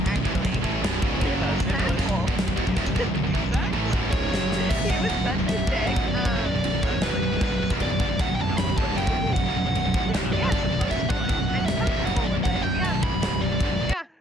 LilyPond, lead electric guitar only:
\new Staff \with { instrumentName = "Lead electric guitar" } { \time 4/4 \key b \minor \tempo 4 = 155 r1 | r1 | r2 r8 cis''4. | e''8 fis''4 r8 e''4 fis''8 d''8 |
cis''8 d''4 cis''8 b'4 b'8. r16 | d''4 fis''16. g''32 a''8 b''8 a''8 g''4 | fis''2 r8 d''4. | e''8 fis''4. e''4 fis''8 d''8 |
fis''8 g''8 a''8 b''4 d''4. | }